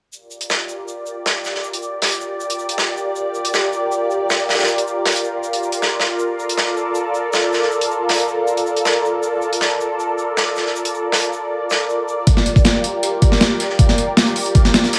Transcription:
0.12 analog synth pad F4 G4 A#4 D5, shaker
0.31 shaker
0.41 closed hi-hat
0.49 snare, shaker
0.69 shaker
0.88 shaker
1.06 shaker
1.26 snare, shaker
1.44 snare, shaker
1.55 snare
1.64 shaker
1.74 closed hi-hat
1.82 shaker
2.02 snare, open hi-hat
2.12 closed hi-hat
2.21 shaker
2.40 shaker
2.50 closed hi-hat
2.59 shaker
2.69 closed hi-hat
2.78 snare, shaker
2.97 shaker
3.16 shaker
3.35 shaker
3.45 closed hi-hat
3.54 snare, shaker
3.73 shaker
3.92 shaker
4.11 shaker
4.30 snare, shaker
4.49 snare, shaker
4.53 snare, shaker
4.59 snare, shaker
4.63 snare, shaker
4.68 shaker
4.78 closed hi-hat
4.87 shaker
5.06 snare, open hi-hat
5.16 closed hi-hat
5.24 shaker
5.43 shaker
5.53 closed hi-hat
5.63 shaker
5.72 closed hi-hat
5.82 snare, shaker
6.00 snare, shaker
6.19 analog synth pad A4 D5, shaker
6.39 shaker
6.49 closed hi-hat
6.57 snare, shaker
6.77 shaker
6.95 shaker
7.14 shaker
7.33 snare, shaker
7.52 snare, shaker
7.62 snare
7.72 shaker
7.81 closed hi-hat
7.91 shaker
8.09 snare, open hi-hat
8.20 closed hi-hat
8.28 shaker
8.47 shaker
8.57 closed hi-hat
8.66 shaker
8.77 closed hi-hat
8.85 snare, shaker
9.05 shaker
9.23 shaker
9.42 shaker
9.53 closed hi-hat
9.61 snare, shaker
9.81 shaker
10.00 shaker
10.18 shaker
10.37 snare, shaker
10.56 snare, shaker
10.66 snare
10.76 shaker
10.85 closed hi-hat
10.94 shaker
11.12 snare, open hi-hat
11.22 closed hi-hat
11.33 shaker
11.70 snare, shaker
11.89 shaker
12.08 shaker
12.27 analog synth pad F4 G4 A#4, kick, closed hi-hat, shaker
12.37 snare
12.46 closed hi-hat, shaker
12.56 kick, closed hi-hat
12.65 snare, closed hi-hat, shaker
12.84 closed hi-hat, shaker
13.03 closed hi-hat, shaker
13.22 kick, closed hi-hat, shaker
13.32 snare
13.41 snare, closed hi-hat, shaker
13.60 snare, closed hi-hat, shaker
13.70 snare
13.79 kick, closed hi-hat, shaker
13.89 snare, closed hi-hat
13.98 closed hi-hat, shaker
14.17 snare, closed hi-hat, open hi-hat
14.27 closed hi-hat
14.36 open hi-hat, shaker
14.46 closed hi-hat
14.55 kick, closed hi-hat, shaker
14.65 snare, closed hi-hat
14.74 snare, closed hi-hat, shaker
14.84 snare, closed hi-hat
14.93 snare, closed hi-hat, shaker

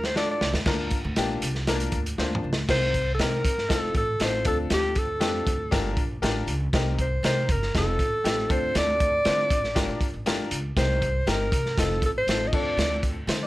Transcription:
Already playing: upright bass D2
0.04 alto saxophone C5, snare
0.15 upright piano D4 F4 A4, alto saxophone D5, snare
0.31 alto saxophone D5
0.41 upright bass C2, snare
0.53 upright bass D#2, snare
0.66 upright bass D2, upright piano A#3 D4 F4 A#4, kick, snare, crash
0.91 kick, closed hi-hat
1.04 upright bass D2
1.16 upright bass A#1, upright piano A#3 D4 F4 G4, snare, closed hi-hat
1.42 upright bass C2, closed hi-hat
1.55 snare
1.67 upright piano A#3 D4 F4 A#4, snare, closed hi-hat
1.80 closed hi-hat
1.92 upright bass D2, kick, closed hi-hat
2.06 closed hi-hat
2.18 upright bass D2, upright piano A#3 D4 F4 C5, snare
2.35 mid tom
2.44 upright bass C#2
2.53 snare
2.69 upright bass C2, upright piano C4 D#4 G4 A#4, alto saxophone C5, kick, snare, crash
2.94 kick, closed hi-hat
3.15 alto saxophone A4
3.19 upright bass C3, upright piano C4 D#4 G4 A#4, alto saxophone A#4, snare, closed hi-hat
3.45 upright bass G1, kick, closed hi-hat
3.58 snare
3.69 upright bass F1, upright piano C4 D#4 F4 A4, kick, snare, closed hi-hat
3.73 alto saxophone A4
3.95 upright bass A1, alto saxophone A4, kick, closed hi-hat
4.20 upright bass A1, upright piano C4 D#4 F4 A4, alto saxophone C5, snare, closed hi-hat
4.45 upright bass D2, upright piano C4 D4 F4 A4, alto saxophone A4, kick, closed hi-hat
4.70 upright bass D2, alto saxophone G4, snare, closed hi-hat
4.95 alto saxophone A4, kick, closed hi-hat
5.20 upright bass F2, upright piano C4 D4 F4 G4, snare, closed hi-hat
5.47 upright bass D2, kick, closed hi-hat
5.71 upright bass G1, upright piano D4 F4 G4 A#4, kick, snare, closed hi-hat
5.97 upright bass A#1, kick, closed hi-hat
6.22 upright bass A1, upright piano D4 F4 G4 A#4, snare, closed hi-hat
6.47 upright bass C#2, closed hi-hat
6.73 upright bass C2, upright piano C4 D#4 G4 A#4, kick, snare, closed hi-hat
6.99 alto saxophone C5, kick, closed hi-hat
7.23 upright bass C3, upright piano C4 D#4 G4 A#4, alto saxophone C5, snare, closed hi-hat
7.49 upright bass G1, alto saxophone A#4, kick, closed hi-hat
7.62 snare
7.74 upright bass F1, upright piano C4 D#4 F4 A4, alto saxophone A4, kick, snare, closed hi-hat
7.99 upright bass A1, kick, closed hi-hat
8.24 upright bass A1, upright piano C4 D#4 F4 G4, snare, closed hi-hat
8.50 upright bass D2, upright piano C4 D4 F4 A4, alto saxophone C5, kick, closed hi-hat
8.75 upright bass D2, alto saxophone D5, snare, closed hi-hat
9.00 kick, closed hi-hat
9.25 upright bass D3, upright piano C4 D4 F4 C5, snare, closed hi-hat
9.50 upright bass A1, kick, closed hi-hat
9.64 snare
9.75 upright bass G1, upright piano D4 F4 G4 A#4, kick, snare, closed hi-hat
9.88 upright bass A#1
10.01 kick, closed hi-hat
10.14 upright bass A1
10.26 upright bass G1, upright piano D4 F4 G4 A#4, snare, closed hi-hat
10.51 upright bass C#2, closed hi-hat
10.76 upright bass C2, upright piano C4 D#4 G4 A#4, alto saxophone C5, kick, snare, closed hi-hat
11.02 kick, closed hi-hat
11.27 upright bass G1, upright piano C4 D#4 G4 A#4, alto saxophone A#4, snare, closed hi-hat
11.52 upright bass C3, kick, closed hi-hat
11.66 snare
11.78 upright bass F1, upright piano C4 D#4 F4 A4, alto saxophone A4, kick, snare, closed hi-hat
12.02 upright bass A1, alto saxophone A4, kick, closed hi-hat
12.18 alto saxophone C5
12.27 upright bass A1, upright piano C4 D#4 F4 A4, snare, closed hi-hat
12.47 alto saxophone D#5
12.53 upright bass D2, upright piano C4 D4 F4 A4, alto saxophone D5, kick, crash
12.77 upright bass D2, snare, closed hi-hat
13.03 kick, closed hi-hat
13.27 upright bass D3, upright piano C5, snare, closed hi-hat
13.43 upright piano D5

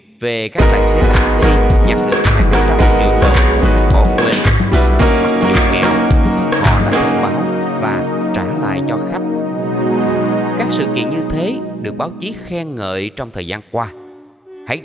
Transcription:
0.58 log drum bass G#1, analog synth pad D#3 G#3 B3 F#4, grand piano G#3 B3 D#4 F#4 A#4, kick, low conga, shaker
0.75 shaker
0.87 shaker
1.01 log drum bass G#1, grand piano G#3 B3 D#4 F#4 B4, high conga, shaker
1.15 kick, clap, shaker
1.29 shaker
1.41 log drum bass G#1, grand piano G#3 B3 D#4 F#4 A#4, cross-stick, high conga, shaker
1.57 shaker
1.70 kick, low conga, shaker
1.84 high conga, shaker
1.98 high conga, shaker
2.12 cross-stick, shaker
2.25 kick, clap, mid tom, low conga, shaker
2.40 log drum bass F#1, high conga, shaker
2.51 log drum bass G#1, grand piano G#3 B3 D#4 F#4 A#4, cross-stick, open hi-hat, shaker
2.67 shaker
2.79 log drum bass G#1, grand piano G#3 B3 D#4 F#4 A#4, kick, low conga, shaker
2.95 shaker
3.08 shaker
3.21 log drum bass B1, grand piano G#3 B3 D#4 F#4 C#5, cross-stick, high conga, shaker
3.35 kick, clap, shaker
3.50 shaker
3.61 log drum bass G#1, grand piano G#3 B3 D#4 F#4 B4, high conga, shaker
3.78 shaker
3.90 kick, low conga, shaker
4.04 high conga, shaker
4.18 cross-stick, high conga, shaker
4.32 snare, shaker
4.45 analog synth pad D3 G3 E4, kick, clap, mid tom, low conga, shaker
4.60 high conga, shaker
4.71 log drum bass B1, grand piano G3 D4 E4 F#4 B4, open hi-hat, shaker
4.87 shaker
4.99 analog synth pad C#3 F#3 A#3 D#4, grand piano A#3 C#4 D#4 F#4 A#4, kick, low conga, shaker
5.15 shaker
5.28 shaker
5.41 grand piano A#3 C#4 D#4 F#4 A#4, high conga, shaker
5.55 kick, clap, shaker
5.70 shaker
5.82 grand piano A#3 C#4 D#4 F#4 A#4, cross-stick, high conga, shaker
5.98 shaker
6.11 kick, low conga, shaker
6.24 high conga, shaker
6.38 high conga, shaker
6.52 cross-stick, shaker
6.66 kick, clap, mid tom, low conga, shaker
6.80 high conga, shaker
6.92 grand piano A#3 C#4 D#4 F#4 G#4, cross-stick, open hi-hat, shaker
7.07 shaker
9.41 analog synth pad B2 F#3 G#3 D#4

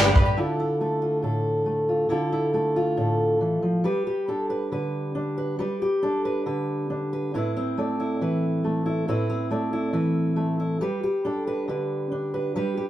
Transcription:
Already playing: upright bass G1, twelve-string acoustic guitar G3 D4 G4 B4, mandolin G4 B4
0.04 mandolin D4
0.15 upright bass G2, twelve-string acoustic guitar D4 G4 B4, mandolin B4, kick
0.26 mandolin G4
0.37 steel-string acoustic guitar D3 E4 F4 A4
0.60 steel-string acoustic guitar E4
0.81 steel-string acoustic guitar A3 A4
1.02 steel-string acoustic guitar F4
1.22 steel-string acoustic guitar A2 A4
1.66 steel-string acoustic guitar A3
1.89 steel-string acoustic guitar F4
2.09 steel-string acoustic guitar D3 E4 F4 A4
2.32 steel-string acoustic guitar E4
2.53 steel-string acoustic guitar A3 A4
2.76 steel-string acoustic guitar F4
2.97 steel-string acoustic guitar A2 A4
3.41 steel-string acoustic guitar E3
3.62 steel-string acoustic guitar F3
3.84 steel-string acoustic guitar G3 G4 B4
4.07 steel-string acoustic guitar G4
4.28 steel-string acoustic guitar D4 A4
4.50 steel-string acoustic guitar B4
4.72 steel-string acoustic guitar D3 B4
5.15 steel-string acoustic guitar D4
5.38 steel-string acoustic guitar B4
5.59 steel-string acoustic guitar G3 G4 B4
5.82 steel-string acoustic guitar G4
6.02 steel-string acoustic guitar D4 A4
6.25 steel-string acoustic guitar B4
6.46 steel-string acoustic guitar D3 B4
6.90 steel-string acoustic guitar D4
7.13 steel-string acoustic guitar B4
7.34 steel-string acoustic guitar A2 C4 E4 B4
7.57 steel-string acoustic guitar C4
7.77 steel-string acoustic guitar A3 D5
8.00 steel-string acoustic guitar E4
8.21 steel-string acoustic guitar E3 B4
8.64 steel-string acoustic guitar A3
8.86 steel-string acoustic guitar E4
9.08 steel-string acoustic guitar A2 C4 E4 B4
9.29 steel-string acoustic guitar C4
9.51 steel-string acoustic guitar A3 D5
9.73 steel-string acoustic guitar E4
9.93 steel-string acoustic guitar E3 B4
10.36 steel-string acoustic guitar A3
10.60 steel-string acoustic guitar E4
10.81 steel-string acoustic guitar G3 G4 B4
11.03 steel-string acoustic guitar G4
11.25 steel-string acoustic guitar D4 A4
11.47 steel-string acoustic guitar B4
11.68 steel-string acoustic guitar D3 B4
12.12 steel-string acoustic guitar D4
12.34 steel-string acoustic guitar B4
12.56 steel-string acoustic guitar G3 G4 B4
12.77 steel-string acoustic guitar G4

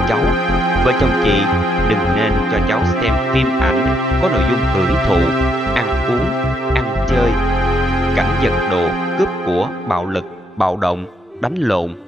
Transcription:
Already playing: supersaw synth F3 C4 G#4 G5
0.23 analog synth bass F1
0.49 analog synth bass F1
0.75 analog synth bass F1
1.01 analog synth bass F1
1.26 analog synth bass F1
1.52 analog synth bass F2
1.78 analog synth bass F1
2.04 analog synth bass F1
2.30 analog synth bass F1
2.56 analog synth bass F1
2.82 analog synth bass F2
2.95 supersaw synth C3 G4 E5
3.08 analog synth bass C2
3.34 analog synth bass C2
3.59 analog synth bass C2
3.85 analog synth bass C2
4.11 analog synth bass C2
4.37 analog synth bass C2
4.63 analog synth bass C2
4.89 analog synth bass C2
5.14 analog synth bass C2
5.40 analog synth bass C2
5.66 analog synth bass G1
5.92 analog synth bass C2
6.18 analog synth bass C2
6.44 analog synth bass C2
6.70 analog synth bass C2
6.95 analog synth bass G1
7.08 analog synth bass F1, supersaw synth F3 C4 G#4 G5

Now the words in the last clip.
cháu. Vợ chồng chị đừng nên cho cháu xem phim ảnh có nội dung hưởng thụ, ăn uống ăn chơi. Cảnh giật đồ cướp của bạo lực, bạo động, đánh lộn,